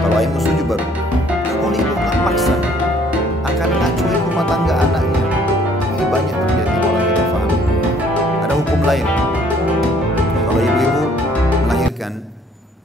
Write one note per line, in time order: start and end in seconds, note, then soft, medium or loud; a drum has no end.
0.00 0.57 E2 medium
0.00 0.27 A#2 medium
0.00 0.27 E3 medium
0.12 0.40 E3 medium
0.12 0.40 E4 medium
0.12 0.40 E5 medium
0.12 high bongo medium
0.12 high conga soft
0.12 high timbale medium
0.29 0.63 E3 medium
0.29 0.63 G3 medium
0.29 high bongo soft
0.29 high conga soft
0.45 0.73 G3 medium
0.45 0.73 G4 medium
0.45 0.73 A#4 medium
0.45 high bongo medium
0.45 high conga medium
0.45 high timbale loud
0.45 low timbale medium
0.62 1.09 D#2 medium
0.62 high bongo soft
0.62 high conga soft
0.79 0.93 G3 medium
0.79 0.93 G4 medium
0.79 0.93 A#4 medium
0.79 high bongo medium
0.79 high conga soft
0.79 high timbale loud
0.95 1.23 G3 medium
0.95 1.23 G4 medium
0.95 1.24 A#4 medium
0.95 high conga soft
0.95 high timbale medium
1.12 1.91 D2 medium
1.12 high bongo soft
1.12 low bongo medium
1.12 high conga medium
1.12 low timbale medium
1.29 1.57 F3 medium
1.29 1.57 F4 medium
1.29 1.57 F5 medium
1.29 high timbale medium
1.45 1.78 A2 medium
1.45 1.77 C3 medium
1.45 high bongo medium
1.45 high conga soft
1.45 high timbale medium
1.62 1.90 A3 medium
1.62 1.90 A4 medium
1.62 1.91 C5 medium
1.62 high bongo soft
1.62 high conga soft
1.79 1.88 A2 medium
1.79 1.88 D3 loud
1.79 high bongo medium
1.79 high conga loud
1.79 high timbale medium
1.79 low timbale medium
1.96 2.43 A1 medium
1.96 2.06 A#2 medium
1.96 2.05 D3 medium
1.96 2.24 F3 medium
1.96 2.24 F4 medium
1.96 2.24 F5 medium
1.96 high bongo soft
1.96 high conga soft
2.12 2.61 D3 medium
2.12 2.61 F3 loud
2.12 high bongo medium
2.12 high conga soft
2.12 low conga medium
2.12 high timbale loud
2.29 2.57 A3 medium
2.29 2.57 A4 medium
2.29 2.57 C5 medium
2.29 high conga soft
2.46 3.25 D2 medium
2.46 high bongo soft
2.46 low bongo medium
2.46 high conga medium
2.46 high timbale medium
2.46 low timbale medium
2.63 3.82 A2 medium
2.63 3.82 C3 medium
2.63 2.77 F3 medium
2.63 2.78 F4 medium
2.63 2.78 F5 medium
2.63 high conga medium
2.63 high timbale loud
2.80 3.08 F3 medium
2.80 3.08 F4 medium
2.80 3.09 F5 medium
2.80 high bongo medium
2.80 high conga soft
2.80 high timbale medium
2.97 high bongo soft
2.97 high conga soft
3.13 3.42 A3 medium
3.13 3.42 A4 medium
3.13 3.42 C5 medium
3.13 high bongo medium
3.13 high conga medium
3.13 high timbale loud
3.13 low timbale medium
3.30 3.77 D2 medium
3.30 high bongo soft
3.30 high conga soft
3.47 3.61 A3 medium
3.47 3.61 A4 medium
3.47 3.62 C5 medium
3.47 high bongo medium
3.47 high conga soft
3.47 high timbale medium
3.64 3.97 E3 medium
3.64 3.97 G3 loud
3.64 3.91 A3 medium
3.64 3.92 A4 medium
3.64 3.92 C5 medium
3.64 high bongo medium
3.64 high conga soft
3.64 high timbale medium
3.75 low bongo medium
3.80 4.59 A1 medium
3.80 high conga medium
3.80 low timbale loud
3.86 low bongo medium
3.97 4.11 E3 medium
3.97 4.16 F3 medium
3.97 4.11 E4 medium
3.97 4.12 E5 medium
3.97 low bongo medium
3.97 high conga medium
3.97 low timbale medium
4.01 4.16 A3 loud
4.14 4.66 E3 medium
4.14 4.66 G3 loud
4.14 cowbell loud
4.14 high conga soft
4.14 low agogo loud
4.31 4.58 G3 medium
4.31 4.59 G4 medium
4.31 4.59 A4 medium
4.31 high conga soft
4.31 low agogo medium
4.48 cowbell medium
4.48 high conga loud
4.48 low timbale medium
4.64 5.11 E2 medium
4.64 5.16 C3 medium
4.64 5.16 E3 medium
4.64 4.92 G3 medium
4.64 4.92 G4 medium
4.64 4.92 A4 medium
4.64 high conga soft
4.81 cowbell loud
4.81 high conga soft
4.81 low conga medium
4.81 low agogo loud
4.98 5.26 G3 medium
4.98 5.26 G4 medium
4.98 5.26 A4 medium
4.98 high conga soft
4.98 low conga medium
5.14 5.93 G2 medium
5.14 5.47 C3 medium
5.14 5.48 E3 medium
5.14 cowbell medium
5.14 high conga medium
5.14 low timbale medium
5.14 low agogo medium
5.31 5.46 G3 medium
5.31 5.46 G4 medium
5.31 5.46 G5 medium
5.31 high conga medium
5.31 low agogo loud
5.48 5.83 A#2 medium
5.48 5.83 D3 loud
5.48 5.62 G3 medium
5.48 5.62 G4 medium
5.48 5.63 G5 medium
5.48 cowbell loud
5.48 high conga soft
5.64 5.92 A#3 medium
5.64 5.93 A#4 medium
5.64 5.93 D5 medium
5.64 high conga soft
5.80 cowbell medium
5.80 high conga medium
5.80 low timbale medium
5.80 low agogo loud
5.85 6.18 A2 medium
5.85 6.34 C3 loud
5.98 6.30 F#2 loud
5.98 6.26 F#3 medium
5.98 6.26 F#4 medium
5.98 6.27 F#5 medium
5.98 cowbell medium
5.98 high conga soft
6.15 cowbell loud
6.15 high conga soft
6.15 low agogo loud
6.32 6.48 F#2 medium
6.32 6.67 D#3 medium
6.32 6.67 F#3 loud
6.32 6.60 A#3 medium
6.32 6.60 A#4 medium
6.32 6.60 C#5 medium
6.32 high conga soft
6.32 low agogo medium
6.49 7.28 F2 medium
6.49 cowbell medium
6.49 high conga medium
6.49 low timbale medium
6.66 6.94 F3 medium
6.66 7.34 A3 loud
6.66 6.94 F4 medium
6.66 6.94 F5 medium
6.66 high conga medium
6.66 low agogo medium
6.70 7.35 F3 medium
6.82 cowbell loud
6.82 high conga soft
6.82 low agogo loud
7.00 7.28 A3 medium
7.00 7.28 A4 medium
7.00 7.28 C5 medium
7.00 high conga soft
7.00 low agogo medium
7.16 cowbell medium
7.16 high conga loud
7.16 low timbale medium
7.33 7.80 C2 medium
7.33 7.51 E3 medium
7.33 7.50 G3 medium
7.33 7.61 A3 medium
7.33 7.61 A4 medium
7.33 7.62 C5 medium
7.33 high conga soft
7.49 8.01 D3 medium
7.49 8.01 F3 loud
7.49 cowbell loud
7.49 high conga soft
7.49 low conga medium
7.49 low agogo loud
7.67 7.94 A3 medium
7.67 7.95 A4 medium
7.67 7.95 C5 medium
7.67 high conga soft
7.67 low conga medium
7.83 8.62 A1 medium
7.83 cowbell medium
7.83 high conga medium
7.83 low timbale medium
7.83 low agogo medium
8.00 8.14 E3 medium
8.00 8.51 E3 medium
8.00 8.51 G3 loud
8.00 8.14 E4 medium
8.00 8.14 E5 medium
8.00 low agogo loud
8.16 8.31 E3 medium
8.16 8.31 E4 medium
8.16 8.31 E5 medium
8.16 cowbell loud
8.16 high conga soft
8.33 8.61 G3 medium
8.33 8.61 G4 medium
8.33 8.61 A4 medium
8.33 high conga soft
8.50 cowbell medium
8.50 high conga medium
8.50 low timbale medium
8.50 low agogo loud
8.66 8.99 E2 medium
8.66 8.94 E3 medium
8.66 8.94 E4 medium
8.66 8.94 E5 medium
8.66 cowbell medium
8.66 high conga soft
8.84 cowbell loud
8.84 high conga soft
8.84 low agogo loud
9.00 9.17 E2 medium
9.00 9.33 E3 medium
9.00 9.28 G3 medium
9.00 9.34 G3 loud
9.00 9.29 G4 medium
9.00 9.29 A4 medium
9.00 high conga soft
9.00 low agogo medium
9.17 9.96 D2 medium
9.17 cowbell medium
9.17 high conga medium
9.17 low timbale medium
9.33 9.61 F3 medium
9.33 9.51 F3 medium
9.33 9.62 F4 medium
9.33 9.62 F5 medium
9.33 high conga medium
9.33 low agogo medium
9.38 9.52 A3 loud
9.50 9.99 E3 medium
9.50 cowbell loud
9.50 high conga soft
9.50 low agogo loud
9.54 10.00 G3 loud
9.67 9.95 A3 medium
9.67 9.95 A4 medium
9.67 9.96 C5 medium
9.67 high conga soft
9.67 low agogo medium
9.83 cowbell medium
9.83 high conga loud
9.83 low timbale medium
10.01 10.48 A1 medium
10.01 10.49 C3 medium
10.01 10.50 E3 loud
10.01 10.29 A3 medium
10.01 10.29 A4 medium
10.01 10.29 C5 medium
10.01 high conga soft
10.17 cowbell loud
10.17 high conga soft
10.17 low conga loud
10.17 low agogo loud
10.34 10.62 A3 medium
10.34 10.62 A4 medium
10.34 10.62 C5 medium
10.34 high conga soft
10.34 low conga medium
10.50 11.30 G1 medium
10.50 10.84 C3 medium
10.50 10.84 E3 loud
10.50 cowbell medium
10.50 high conga medium
10.50 low timbale medium
10.50 low agogo medium
10.67 10.82 F3 medium
10.67 10.82 F4 medium
10.67 10.82 F5 medium
10.67 low agogo loud
10.84 11.20 A#2 medium
10.84 11.19 D3 medium
10.84 10.98 F3 medium
10.84 10.99 F4 medium
10.84 10.99 F5 medium
10.84 cowbell loud
10.84 high conga soft
11.01 11.29 A#3 medium
11.01 11.29 A#4 medium
11.01 11.30 D5 medium
11.01 high conga soft
11.18 11.66 G2 medium
11.18 11.66 C3 loud
11.18 cowbell medium
11.18 high conga medium
11.18 low timbale medium
11.18 low agogo loud
11.35 11.67 C2 medium
11.35 11.63 E3 loud
11.35 11.63 E4 medium
11.35 11.63 E5 loud
11.35 cowbell medium
11.35 high conga soft
11.52 cowbell loud
11.52 high conga soft
11.52 low agogo loud
11.68 11.85 E2 medium
11.68 11.88 E3 medium
11.68 11.88 G3 medium
11.68 11.88 G3 loud
11.68 11.88 G4 medium
11.68 11.88 A#4 medium
11.68 high conga soft
11.68 low agogo medium
11.85 high conga medium